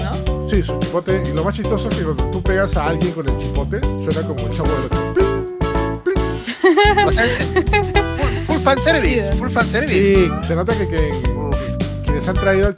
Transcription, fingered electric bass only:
0, 0, Header, 1, 2, 480
1, 0, Start_track
1, 0, Key_signature, 2, "major"
1, 0, Tempo, 549451
1, 236, Time_signature, 4, 2, 24, 8
1, 11074, End_track
2, 0, Start_track
2, 0, Title_t, "Fingered electric bass"
2, 0, Program_c, 0, 33
2, 0, Note_on_c, 0, 37, 73
2, 182, Note_off_c, 0, 37, 0
2, 233, Note_on_c, 0, 38, 109
2, 422, Note_off_c, 0, 38, 0
2, 469, Note_on_c, 0, 33, 72
2, 753, Note_off_c, 0, 33, 0
2, 952, Note_on_c, 0, 36, 91
2, 1047, Note_off_c, 0, 36, 0
2, 1074, Note_on_c, 0, 38, 93
2, 1355, Note_off_c, 0, 38, 0
2, 1429, Note_on_c, 0, 36, 89
2, 1618, Note_off_c, 0, 36, 0
2, 1665, Note_on_c, 0, 38, 94
2, 1856, Note_off_c, 0, 38, 0
2, 1912, Note_on_c, 0, 30, 84
2, 2099, Note_off_c, 0, 30, 0
2, 2148, Note_on_c, 0, 31, 117
2, 2337, Note_off_c, 0, 31, 0
2, 2383, Note_on_c, 0, 38, 77
2, 2667, Note_off_c, 0, 38, 0
2, 2866, Note_on_c, 0, 31, 100
2, 2961, Note_off_c, 0, 31, 0
2, 2978, Note_on_c, 0, 35, 87
2, 3076, Note_off_c, 0, 35, 0
2, 3104, Note_on_c, 0, 38, 100
2, 3293, Note_off_c, 0, 38, 0
2, 3347, Note_on_c, 0, 43, 106
2, 3535, Note_off_c, 0, 43, 0
2, 3576, Note_on_c, 0, 43, 105
2, 3769, Note_off_c, 0, 43, 0
2, 3819, Note_on_c, 0, 32, 81
2, 4010, Note_off_c, 0, 32, 0
2, 4064, Note_on_c, 0, 33, 99
2, 4228, Note_off_c, 0, 33, 0
2, 4298, Note_on_c, 0, 33, 101
2, 4464, Note_off_c, 0, 33, 0
2, 4542, Note_on_c, 0, 33, 94
2, 4706, Note_off_c, 0, 33, 0
2, 4900, Note_on_c, 0, 33, 106
2, 5004, Note_off_c, 0, 33, 0
2, 5024, Note_on_c, 0, 33, 106
2, 5187, Note_off_c, 0, 33, 0
2, 5385, Note_on_c, 0, 33, 107
2, 5548, Note_off_c, 0, 33, 0
2, 5985, Note_on_c, 0, 28, 91
2, 6268, Note_off_c, 0, 28, 0
2, 6337, Note_on_c, 0, 31, 93
2, 6434, Note_off_c, 0, 31, 0
2, 6453, Note_on_c, 0, 28, 79
2, 6646, Note_off_c, 0, 28, 0
2, 6699, Note_on_c, 0, 30, 101
2, 6890, Note_off_c, 0, 30, 0
2, 6945, Note_on_c, 0, 28, 87
2, 7134, Note_off_c, 0, 28, 0
2, 7183, Note_on_c, 0, 31, 92
2, 7373, Note_off_c, 0, 31, 0
2, 7414, Note_on_c, 0, 40, 93
2, 7608, Note_off_c, 0, 40, 0
2, 7663, Note_on_c, 0, 35, 88
2, 7854, Note_off_c, 0, 35, 0
2, 7904, Note_on_c, 0, 38, 100
2, 8189, Note_off_c, 0, 38, 0
2, 8266, Note_on_c, 0, 42, 92
2, 8361, Note_off_c, 0, 42, 0
2, 8386, Note_on_c, 0, 38, 76
2, 8576, Note_off_c, 0, 38, 0
2, 8626, Note_on_c, 0, 40, 90
2, 8816, Note_off_c, 0, 40, 0
2, 8868, Note_on_c, 0, 38, 95
2, 9058, Note_off_c, 0, 38, 0
2, 9103, Note_on_c, 0, 40, 88
2, 9295, Note_off_c, 0, 40, 0
2, 9346, Note_on_c, 0, 29, 101
2, 9537, Note_off_c, 0, 29, 0
2, 9593, Note_on_c, 0, 30, 73
2, 9782, Note_off_c, 0, 30, 0
2, 9825, Note_on_c, 0, 31, 92
2, 10111, Note_off_c, 0, 31, 0
2, 10195, Note_on_c, 0, 35, 92
2, 10289, Note_off_c, 0, 35, 0
2, 10308, Note_on_c, 0, 31, 88
2, 10499, Note_off_c, 0, 31, 0
2, 10552, Note_on_c, 0, 33, 94
2, 10793, Note_on_c, 0, 31, 96
2, 10806, Note_off_c, 0, 33, 0
2, 10983, Note_off_c, 0, 31, 0
2, 11034, Note_on_c, 0, 35, 89
2, 11074, Note_off_c, 0, 35, 0
2, 11074, End_track
0, 0, End_of_file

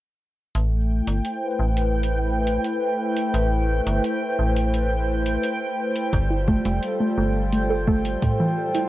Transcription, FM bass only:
0, 0, Header, 1, 2, 480
1, 0, Start_track
1, 0, Key_signature, 0, "minor"
1, 0, Tempo, 697674
1, 378, Time_signature, 4, 2, 24, 8
1, 6111, End_track
2, 0, Start_track
2, 0, Title_t, "FM bass"
2, 0, Program_c, 0, 39
2, 379, Note_on_c, 0, 33, 96
2, 696, Note_off_c, 0, 33, 0
2, 739, Note_on_c, 0, 31, 85
2, 832, Note_off_c, 0, 31, 0
2, 1099, Note_on_c, 0, 33, 86
2, 1776, Note_off_c, 0, 33, 0
2, 2298, Note_on_c, 0, 33, 90
2, 2616, Note_off_c, 0, 33, 0
2, 2658, Note_on_c, 0, 31, 93
2, 2752, Note_off_c, 0, 31, 0
2, 3018, Note_on_c, 0, 33, 83
2, 3696, Note_off_c, 0, 33, 0
2, 4218, Note_on_c, 0, 31, 101
2, 4536, Note_off_c, 0, 31, 0
2, 4579, Note_on_c, 0, 29, 86
2, 4672, Note_off_c, 0, 29, 0
2, 4939, Note_on_c, 0, 31, 88
2, 5616, Note_off_c, 0, 31, 0
2, 6111, End_track
0, 0, End_of_file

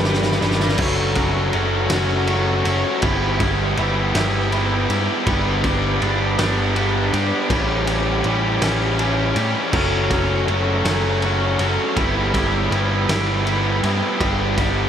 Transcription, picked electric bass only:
0, 0, Header, 1, 2, 480
1, 0, Start_track
1, 0, Tempo, 745342
1, 513, Time_signature, 6, 3, 24, 8
1, 9583, End_track
2, 0, Start_track
2, 0, Title_t, "Picked electric bass"
2, 0, Program_c, 0, 34
2, 0, Note_on_c, 0, 31, 103
2, 247, Note_off_c, 0, 31, 0
2, 274, Note_on_c, 0, 31, 99
2, 490, Note_off_c, 0, 31, 0
2, 507, Note_on_c, 0, 30, 97
2, 965, Note_off_c, 0, 30, 0
2, 991, Note_on_c, 0, 30, 94
2, 1209, Note_off_c, 0, 30, 0
2, 1230, Note_on_c, 0, 30, 95
2, 1687, Note_off_c, 0, 30, 0
2, 1709, Note_on_c, 0, 30, 95
2, 1820, Note_off_c, 0, 30, 0
2, 1948, Note_on_c, 0, 31, 100
2, 2406, Note_off_c, 0, 31, 0
2, 2431, Note_on_c, 0, 31, 104
2, 2649, Note_off_c, 0, 31, 0
2, 2669, Note_on_c, 0, 31, 98
2, 3126, Note_off_c, 0, 31, 0
2, 3154, Note_on_c, 0, 43, 97
2, 3262, Note_off_c, 0, 43, 0
2, 3393, Note_on_c, 0, 31, 109
2, 3848, Note_off_c, 0, 31, 0
2, 3875, Note_on_c, 0, 31, 97
2, 4091, Note_off_c, 0, 31, 0
2, 4116, Note_on_c, 0, 31, 97
2, 4569, Note_off_c, 0, 31, 0
2, 4594, Note_on_c, 0, 43, 92
2, 4702, Note_off_c, 0, 43, 0
2, 4830, Note_on_c, 0, 33, 98
2, 5285, Note_off_c, 0, 33, 0
2, 5311, Note_on_c, 0, 33, 97
2, 5528, Note_off_c, 0, 33, 0
2, 5553, Note_on_c, 0, 33, 90
2, 6006, Note_off_c, 0, 33, 0
2, 6028, Note_on_c, 0, 45, 91
2, 6138, Note_off_c, 0, 45, 0
2, 6268, Note_on_c, 0, 30, 99
2, 6724, Note_off_c, 0, 30, 0
2, 6747, Note_on_c, 0, 30, 93
2, 6965, Note_off_c, 0, 30, 0
2, 6986, Note_on_c, 0, 30, 94
2, 7442, Note_off_c, 0, 30, 0
2, 7466, Note_on_c, 0, 30, 98
2, 7576, Note_off_c, 0, 30, 0
2, 7708, Note_on_c, 0, 31, 104
2, 8163, Note_off_c, 0, 31, 0
2, 8185, Note_on_c, 0, 31, 98
2, 8403, Note_off_c, 0, 31, 0
2, 8431, Note_on_c, 0, 31, 99
2, 8884, Note_off_c, 0, 31, 0
2, 8909, Note_on_c, 0, 43, 94
2, 9017, Note_off_c, 0, 43, 0
2, 9150, Note_on_c, 0, 31, 108
2, 9583, Note_off_c, 0, 31, 0
2, 9583, End_track
0, 0, End_of_file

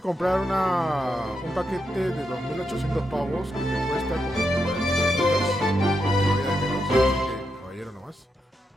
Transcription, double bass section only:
0, 0, Header, 1, 2, 480
1, 0, Start_track
1, 0, Key_signature, 0, "major"
1, 0, Tempo, 415225
1, 237, Time_signature, 4, 2, 24, 8
1, 5994, Tempo, 433526
1, 9363, End_track
2, 0, Start_track
2, 0, Title_t, "Double bass section"
2, 0, Program_c, 0, 48
2, 237, Note_on_c, 0, 36, 47
2, 664, Note_off_c, 0, 36, 0
2, 725, Note_on_c, 0, 36, 46
2, 1148, Note_off_c, 0, 36, 0
2, 1196, Note_on_c, 0, 36, 49
2, 1623, Note_off_c, 0, 36, 0
2, 1685, Note_on_c, 0, 36, 47
2, 2105, Note_off_c, 0, 36, 0
2, 2164, Note_on_c, 0, 36, 55
2, 2582, Note_off_c, 0, 36, 0
2, 2646, Note_on_c, 0, 36, 51
2, 3064, Note_off_c, 0, 36, 0
2, 3118, Note_on_c, 0, 36, 58
2, 3540, Note_off_c, 0, 36, 0
2, 3599, Note_on_c, 0, 36, 62
2, 4020, Note_off_c, 0, 36, 0
2, 4080, Note_on_c, 0, 36, 66
2, 4500, Note_off_c, 0, 36, 0
2, 4557, Note_on_c, 0, 36, 76
2, 4974, Note_off_c, 0, 36, 0
2, 5028, Note_on_c, 0, 29, 79
2, 5451, Note_off_c, 0, 29, 0
2, 5508, Note_on_c, 0, 29, 85
2, 5935, Note_off_c, 0, 29, 0
2, 5995, Note_on_c, 0, 31, 93
2, 6406, Note_off_c, 0, 31, 0
2, 6458, Note_on_c, 0, 31, 93
2, 6872, Note_off_c, 0, 31, 0
2, 6931, Note_on_c, 0, 31, 90
2, 7353, Note_off_c, 0, 31, 0
2, 7406, Note_on_c, 0, 31, 83
2, 7842, Note_off_c, 0, 31, 0
2, 7906, Note_on_c, 0, 36, 91
2, 8173, Note_off_c, 0, 36, 0
2, 9363, End_track
0, 0, End_of_file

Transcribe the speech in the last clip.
comprar una, un paquete de 2800 pavos que te cuesta como que 46 lucas. Porque no había de menos. Así que, caballero nomás.